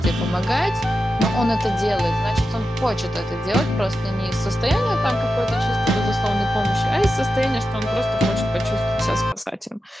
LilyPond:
<<
  \new Staff \with { instrumentName = "Harmonica" } { \time 12/8 \key a \minor \tempo 4. = 51 r8 a''8 g''8 a''8 g''8 a''8 r2. | d''8 e''8 g''2. e''8 e''8 e''8 c''8 | }
  \new Staff \with { instrumentName = "Horn section" } { \time 12/8 \key a \minor <a c' g'>1.~ | <a c' g'>1. | }
  \new Staff \with { instrumentName = "Clean electric guitar" } { \time 12/8 \key a \minor <a, g c' e'>8 r4 <a, g c' e'>8 r2 r8 <a, g c' e'>8 r4 | r4. <a, g c' e'>8 r2 r8 <a, g c' e'>8 r4 | }
  \new Staff \with { instrumentName = "Fingered electric bass" } { \clef bass \time 12/8 \key a \minor a,,4 a,,8 a,,4 a,,8 a,,4. a,,4 a,,8 | a,,4 a,,8 a,,4 a,,8 a,,4. a,,4 a,,8 | }
  \new DrumStaff \with { instrumentName = "Drums" } \drummode { \time 12/8 <cymc bd>8 cymr8 cymr8 <cymr sn>8 cymr8 cymr8 <bd cymr>8 cymr8 cymr8 <cymr sn>8 cymr8 cymr8 | <bd cymr>8 cymr8 cymr8 <cymr sn>8 cymr8 cymr8 <bd cymr>8 cymr8 cymr8 <cymr sn>8 cymr8 cymr8 | }
>>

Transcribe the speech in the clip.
тебе помогать, но он это делает, значит, он хочет это делать просто не из состояния там какой-то чистой безусловной помощи, а из состояния, что он просто хочет почувствовать себя спасателем.